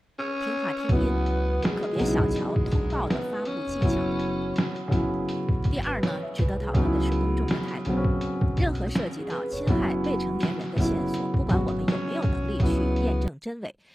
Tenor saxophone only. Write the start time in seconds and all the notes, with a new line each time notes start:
0.19 C#4
0.91 B3
1.64 G#3
2.37 G#3
3.10 B3
3.47 C#4
11.90 C#4
12.62 B3